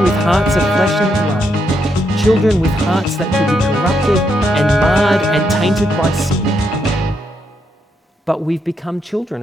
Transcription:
Already playing: fingered electric bass G#2, tenor saxophone B3
0.04 clean electric guitar F#3 B3 D#4 G#4, kick, closed hi-hat, high conga, low conga, shekere
0.09 tenor saxophone G#3
0.19 clean electric guitar D#3, closed hi-hat, claves, shekere
0.33 fingered electric bass G#1, kick, closed hi-hat, high conga, shekere
0.46 fingered electric bass G#1, clean electric guitar C#3 B3 D#4 G#4, kick, snare, high conga, shekere
0.59 fingered electric bass G#2, clean electric guitar F#3 B3 D#4 G#4, kick, snare, closed hi-hat, low conga, claves, shekere
0.73 snare, shekere
0.86 clean electric guitar D#3, snare, closed hi-hat, high conga, claves, shekere
1.00 clean electric guitar B3 D#4 G#4, snare, high conga, shekere
1.14 fingered electric bass G#2, clean electric guitar F#3 B3 D#4 G#4, closed hi-hat, low conga, shekere
1.28 clean electric guitar D#3, shekere
1.41 kick, closed hi-hat, high conga, claves, shekere
1.54 clean electric guitar D#3 B3 D#4 G#4, shekere
1.68 fingered electric bass F#1, clean electric guitar F#3 B3 D#4 G#4, snare, closed hi-hat, high conga, shekere
1.82 snare, closed hi-hat, claves, shekere
1.95 clean electric guitar F#3, closed hi-hat, high conga, shekere
2.09 fingered electric bass G#2, clean electric guitar B3 D#4 G#4, shekere
2.23 clean electric guitar F#3 B3 D#4, muted clean electric guitar stroke, kick, closed hi-hat, high conga, low conga, shekere
2.36 clean electric guitar D#3, claves, shekere
2.50 fingered electric bass G#1, kick, closed hi-hat, high conga, shekere
2.64 fingered electric bass G#1, clean electric guitar C#3 B3 D#4 G#4, kick, high conga, shekere
2.77 fingered electric bass G#2, clean electric guitar F#3 B3 D#4 G#4, kick, snare, closed hi-hat, claves, shekere
2.93 snare, shekere
3.04 clean electric guitar D#3, closed hi-hat, high conga, claves, shekere
3.18 clean electric guitar B3 D#4 G#4, high conga, shekere
3.31 fingered electric bass G#2, clean electric guitar F#3 B3 D#4 G#4, tenor saxophone C#4, closed hi-hat, low conga, shekere
3.47 clean electric guitar C#3, tenor saxophone B3, closed hi-hat, shekere
3.59 tenor saxophone C#4, kick, closed hi-hat, high conga, low conga, claves, shekere
3.72 clean electric guitar D#3 B3 D#4 G#4, tenor saxophone B3, shekere
3.86 fingered electric bass F#1, clean electric guitar F#3 B3 D#4 G#4, tenor saxophone C#4, snare, closed hi-hat, high conga, shekere
4.00 tenor saxophone B3, snare, closed hi-hat, claves, shekere
4.14 clean electric guitar F#3, tenor saxophone C#4, closed hi-hat, high conga, shekere
4.27 fingered electric bass G#2, clean electric guitar B3 D#4 G#4, tenor saxophone B3, shekere
4.40 clean electric guitar F#3 B3 D#4 G#4, tenor saxophone G#3, kick, closed hi-hat, high conga, low conga, shekere
4.56 clean electric guitar D#3, closed hi-hat, claves, shekere
4.68 fingered electric bass G#1, kick, closed hi-hat, high conga, shekere
4.81 fingered electric bass G#1, clean electric guitar C#3 B3 D#4 G#4, kick, snare, high conga, shekere
4.95 fingered electric bass G#2, clean electric guitar F#3 B3 D#4 G#4, kick, snare, closed hi-hat, claves, shekere
5.11 snare, shekere
5.23 clean electric guitar D#3, closed hi-hat, high conga, claves, shekere
5.36 clean electric guitar B3 D#4 G#4, high conga, shekere
5.49 fingered electric bass G#2, clean electric guitar F#3 B3 D#4 G#4, open hi-hat, high conga, low conga, shekere
5.64 clean electric guitar C#3, shekere
5.77 kick, closed hi-hat, high conga, low conga, claves, shekere
5.90 clean electric guitar D#3 B3 D#4 G#4, shekere
6.02 fingered electric bass F#1, clean electric guitar F#3 B3 D#4 G#4, snare, closed hi-hat, high conga, shekere
6.18 snare, closed hi-hat, claves, shekere
6.30 clean electric guitar F#3, closed hi-hat, high conga, shekere
6.43 fingered electric bass G#2, clean electric guitar B3 D#4 G#4, snare, high conga, shekere
6.58 clean electric guitar F#3 D#4 G#4, kick, closed hi-hat, shekere
6.72 clean electric guitar D#3, low conga, claves, shekere
6.85 fingered electric bass G#1, clean electric guitar F#3 B3 D#4 G#4, muted clean electric guitar stroke, snare, floor tom, china, low conga, claves, shekere

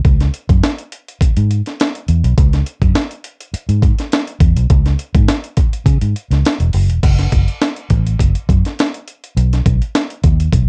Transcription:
0.05 fingered electric bass C#2, kick, closed hi-hat
0.20 snare, closed hi-hat
0.34 closed hi-hat
0.49 fingered electric bass F#2, kick, closed hi-hat
0.64 snare, closed hi-hat
0.79 closed hi-hat
0.92 closed hi-hat
1.08 closed hi-hat
1.21 muted fingered electric bass stroke, kick, closed hi-hat
1.37 fingered electric bass G#2, closed hi-hat
1.51 closed hi-hat
1.66 snare, closed hi-hat
1.80 snare, closed hi-hat
1.95 closed hi-hat
2.08 fingered electric bass E2, closed hi-hat
2.24 fingered electric bass B1, closed hi-hat
2.38 fingered electric bass C#2, kick, closed hi-hat
2.53 snare, closed hi-hat
2.66 closed hi-hat
2.82 fingered electric bass F#2, kick, closed hi-hat
2.95 snare, closed hi-hat
3.11 closed hi-hat
3.24 closed hi-hat
3.41 closed hi-hat
3.54 muted fingered electric bass stroke, closed hi-hat
3.69 fingered electric bass G#2, closed hi-hat
3.82 kick, closed hi-hat
3.99 snare, closed hi-hat
4.12 snare, closed hi-hat
4.27 closed hi-hat
4.40 fingered electric bass E2, kick, closed hi-hat
4.56 fingered electric bass B1, closed hi-hat
4.70 fingered electric bass C#2, kick, closed hi-hat
4.86 snare, closed hi-hat
4.99 closed hi-hat
5.14 fingered electric bass G#2, kick, closed hi-hat
5.28 snare, closed hi-hat
5.44 closed hi-hat
5.57 kick, closed hi-hat
5.73 closed hi-hat
5.86 fingered electric bass C#3, kick, closed hi-hat
6.01 fingered electric bass G#2, closed hi-hat
6.16 closed hi-hat
6.30 fingered electric bass C#2, snare, closed hi-hat
6.45 snare, closed hi-hat
6.60 fingered electric bass E1, closed hi-hat
6.73 fingered electric bass F#1, open hi-hat
6.89 fingered electric bass E1, closed hi-hat
7.03 fingered electric bass F#1, kick, closed hi-hat, crash
7.19 snare, closed hi-hat
7.32 fingered electric bass F#1, kick, closed hi-hat
7.48 closed hi-hat
7.62 snare, closed hi-hat
7.76 closed hi-hat
7.90 fingered electric bass A1, kick, closed hi-hat
8.07 closed hi-hat
8.19 fingered electric bass F#1, kick, closed hi-hat
8.35 closed hi-hat
8.49 fingered electric bass F#2, kick, closed hi-hat
8.65 snare, closed hi-hat
8.79 snare, closed hi-hat
8.94 closed hi-hat
9.08 closed hi-hat
9.24 closed hi-hat
9.37 fingered electric bass B1, closed hi-hat
9.53 snare, closed hi-hat
9.66 fingered electric bass B1, kick, closed hi-hat
9.82 closed hi-hat
9.95 snare, closed hi-hat
10.10 closed hi-hat
10.24 fingered electric bass D#2, kick, closed hi-hat
10.40 closed hi-hat
10.53 fingered electric bass B1, kick, closed hi-hat

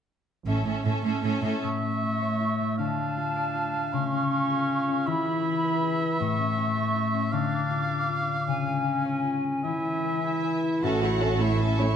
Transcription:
0.46 double bass section A1, cello section A2, viola section C#4, violin section A4 E5
0.65 cello section A2, viola section C#4, violin section A4 E5
0.85 cello section A2, viola section C#4, violin section A4 E5
1.04 cello section A2, viola section C#4, violin section A4 E5
1.23 cello section A2, viola section C#4, violin section A4 E5
1.43 cello section A2, viola section C#4, violin section A4 E5
1.63 harp A2, clarinet A3, oboe E5, flute section C#6
1.83 harp A3
2.02 harp E4
2.22 harp C#5
2.40 harp E4
2.60 harp A3
2.78 harp D3, clarinet D4, oboe F5, flute section A5
2.98 harp A3
3.17 harp F4
3.36 harp D5
3.55 harp F4
3.74 harp A3
3.93 harp C#3, clarinet C#4, flute section C#6
4.12 harp C#4
4.31 harp F4
4.50 harp G#4
4.69 harp F4
4.88 harp C#4
5.06 harp E3, clarinet E4, oboe E5, flute section B5
5.26 harp E4
5.45 harp G#4
5.63 harp B4
5.82 harp G#4
6.01 harp E4
6.20 harp A2, clarinet A3, flute section C#6
6.39 harp C#4
6.58 harp E4
6.76 harp A4
6.95 harp E4
7.14 harp C#4
7.32 harp D3, clarinet D4, oboe F5, flute section D6
7.52 harp D4
7.71 harp F4
7.90 harp A4
8.09 harp F4
8.28 harp D4
8.47 harp C#3, clarinet C#4, flute section G#5
8.66 harp G#3
8.86 harp F4
9.05 harp C#5
9.24 harp F4
9.44 harp G#3
9.64 harp E3, clarinet E4, oboe E5
9.84 harp E4
10.04 harp B4
10.22 clarinet E4, harp G#4, violin section E5
10.43 harp B4
10.63 harp E4
10.83 double bass section A1, cello section A2, harp A2, viola section C#4 A4, clarinet F#4, violin section E5 F#5 A5
11.02 viola section A3 E4, harp A3, violin section C#5 C#6
11.21 french horn section A3 C#4, viola section C#4 A4, harp C#4, violin section E5 A5
11.41 viola section A3 E4, clarinet E4, harp A4, violin section C#5 E5 C#6
11.60 harp C#4, viola section C#4 A4, violin section E5 A5
11.79 french horn section A3 C#4, viola section A3 E4, harp A3, violin section C#5 C#6

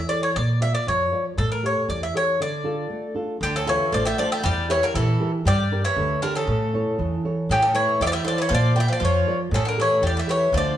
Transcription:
Already playing: nylon-string guitar E3
0.09 nylon-string guitar E4 A4 C#5, bouzouki D5
0.23 bouzouki C#5
0.36 upright bass A#2, nylon-string guitar A#3, bouzouki D5
0.61 nylon-string guitar F4 A#4 D5, bouzouki E5
0.75 bouzouki D5
0.87 upright bass F2, nylon-string guitar F3, bouzouki C#5
1.12 nylon-string guitar F4 A#4 D5
1.37 upright bass A2, nylon-string guitar A3, bouzouki A4
1.52 bouzouki A#4
1.63 nylon-string guitar G4 A4 C#5, bouzouki C#5
1.88 upright bass E2, nylon-string guitar E3, bouzouki D5
2.03 bouzouki E5
2.14 nylon-string guitar G4 A4 C#5, bouzouki C#5
2.40 nylon-string guitar D3, bouzouki D5
2.64 nylon-string guitar D4 F4 A4
2.90 nylon-string guitar A3
3.15 nylon-string guitar D4 F4 A4
3.41 upright bass D2, nylon-string guitar D3, bouzouki D3 G4
3.56 bouzouki C#3 A4
3.66 bouzouki E3 C#5, nylon-string guitar D4 F4 A4
3.92 upright bass A1, bouzouki F3 D5, nylon-string guitar A3
4.05 bouzouki G3 E5
4.18 bouzouki F3 D5, nylon-string guitar D4 F4 A4
4.32 bouzouki G3 E5
4.43 upright bass E2, nylon-string guitar E3, bouzouki G3 D5
4.68 bouzouki E3 C#5, nylon-string guitar E4 G4 A#4
4.83 bouzouki D3 A#4
4.94 upright bass A#2, nylon-string guitar E3, bouzouki E3 A4
5.20 nylon-string guitar E4 G4 A#4
5.44 upright bass G2, nylon-string guitar G3, bouzouki G3 D5
5.71 nylon-string guitar D4 G4 A#4
5.85 bouzouki E3 C#5
5.96 upright bass D2, nylon-string guitar D3
6.22 bouzouki D3 A#4, nylon-string guitar D4 G4 A#4
6.35 bouzouki C#3 A4
6.47 upright bass A2, nylon-string guitar A3
6.74 nylon-string guitar E4 A4 C#5
6.99 upright bass E2, nylon-string guitar E3
7.24 nylon-string guitar E4 A4 C#5
7.49 upright bass A2, bouzouki C#3 G4, nylon-string guitar A3
7.62 bouzouki C#3 A4
7.74 bouzouki E3 C#5, nylon-string guitar E4 A4 C#5
8.00 upright bass E2, nylon-string guitar E3, bouzouki G3 A3 D5 E5
8.06 bouzouki F3 D5
8.12 bouzouki G3 E5
8.24 bouzouki F3 D5, nylon-string guitar E4 A4 C#5
8.38 bouzouki E3 C#5
8.49 upright bass A#2, bouzouki F3, nylon-string guitar A#3
8.54 bouzouki D5
8.74 bouzouki G3, nylon-string guitar F4 A#4 D5
8.80 bouzouki E5
8.88 bouzouki F3
8.93 bouzouki D5
9.00 upright bass F2, bouzouki F3, nylon-string guitar F3
9.05 bouzouki C#5
9.26 nylon-string guitar F4 A#4 D5
9.51 upright bass A2, bouzouki C#3, nylon-string guitar A3
9.55 bouzouki A4
9.65 bouzouki D3 A#4
9.77 bouzouki E3, nylon-string guitar G4 A4 C#5
9.81 bouzouki C#5
10.02 upright bass E2, nylon-string guitar E3, bouzouki G3
10.07 bouzouki D5
10.17 bouzouki G3 E5
10.27 bouzouki E3 C#5, nylon-string guitar G4 A4 C#5
10.52 upright bass D2, nylon-string guitar D3, bouzouki F3
10.57 bouzouki D5

